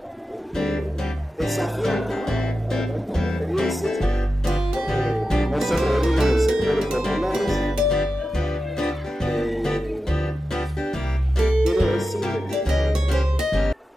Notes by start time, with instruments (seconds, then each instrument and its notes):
0.53 upright bass D2, steel-string acoustic guitar D3 G3 C4 D4 G4
0.98 steel-string acoustic guitar D3 G3 C4 D4 G4
1.40 upright bass A1, steel-string acoustic guitar D3 G3 C4 D4 G4
1.84 steel-string acoustic guitar D3 G3 C4 D4 G4
2.10 steel-string acoustic guitar C4 D4 G4
2.27 upright bass A1, steel-string acoustic guitar E3 G3 C4 E4 A4
2.70 steel-string acoustic guitar E3 G3 C4 E4 A4
3.14 upright bass E2, steel-string acoustic guitar E3 G3 C4 E4 A4
3.57 steel-string acoustic guitar E3 G3 C4 E4 A4
3.84 steel-string acoustic guitar C4 E4 A4
4.00 upright bass G1, steel-string acoustic guitar D3 F3 B3 D4 G4
4.44 steel-string acoustic guitar D3 F3 B3 D4 F4 G4
4.73 steel-string acoustic guitar G4
4.87 upright bass A1, steel-string acoustic guitar D3 F3 B3 D4 G4
5.30 upright bass B1, steel-string acoustic guitar D3 F3 B3 D4 G4
5.58 steel-string acoustic guitar B3 D4 G4 B4
5.73 upright bass C2, steel-string acoustic guitar C3 G3 A#3 E4 G4
5.77 steel-string acoustic guitar C5
6.03 steel-string acoustic guitar A#4
6.16 steel-string acoustic guitar C3 G3 A#3 E4 G4
6.20 steel-string acoustic guitar A4
6.48 steel-string acoustic guitar A#4
6.59 upright bass G1, steel-string acoustic guitar C3 G3 A#3 E4 G4
6.81 steel-string acoustic guitar B4
6.91 steel-string acoustic guitar C5
7.04 steel-string acoustic guitar C3 G3 A#3 E4 G4
7.31 steel-string acoustic guitar A#3 E4 G4 B4
7.47 upright bass G1, steel-string acoustic guitar D3 F3 B3 D4 G4
7.77 steel-string acoustic guitar D5
7.90 steel-string acoustic guitar D3 F3 B3 D4 G4
8.33 upright bass D2, steel-string acoustic guitar D3 F3 B3 D4 G4
8.77 steel-string acoustic guitar D3 F3 B3 D4 G4
9.04 steel-string acoustic guitar B3 D4 G4
9.20 upright bass G1, steel-string acoustic guitar D3 F3 B3 D4 G4
9.64 steel-string acoustic guitar D3 F3 B3 D4 G4
10.07 upright bass D2, steel-string acoustic guitar D3 F3 B3 D4 G4
10.51 steel-string acoustic guitar D3 F3 B3 D4 G4
10.77 steel-string acoustic guitar B3 D4 G4
10.93 upright bass C2, steel-string acoustic guitar C3 G3 A#3 E4 G4
11.36 steel-string acoustic guitar C3 G3 A#3 E4 G4 A4
11.66 steel-string acoustic guitar A#4
11.79 upright bass G2, steel-string acoustic guitar C3 G3 A#3 E4 G4
12.22 steel-string acoustic guitar C3 G3 A#3 E4 G4
12.49 steel-string acoustic guitar A#3 E4 G4 D5
12.65 upright bass C#2, steel-string acoustic guitar C#3 E3 A#3 C#4 G4 D#5
12.95 steel-string acoustic guitar C#5
13.08 steel-string acoustic guitar C#3 E3 A#3 C#4 G4 C5
13.39 steel-string acoustic guitar D#5
13.52 upright bass G1, steel-string acoustic guitar C#3 E3 A#3 C#4 G4